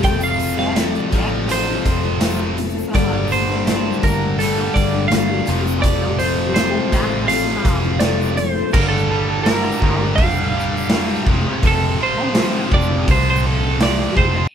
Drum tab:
CC |----------------|----------------|----------------|x---------------|
HH |x-x-x-x-x-x-x-x-|x-x-x-x-x-x-x-x-|x-x-x-x-x-x-x-x-|----o---o---o---|
SD |---oo-------o-o-|---oo-------o---|----o-------o---|----o-------o---|
BD |o-----o---o-----|o-----o---o-----|o-----o---o-----|o-----o-o-----o-|

CC |----------------|
HH |o---o---o---o---|
SD |----o-------o---|
BD |o-----o-o-----o-|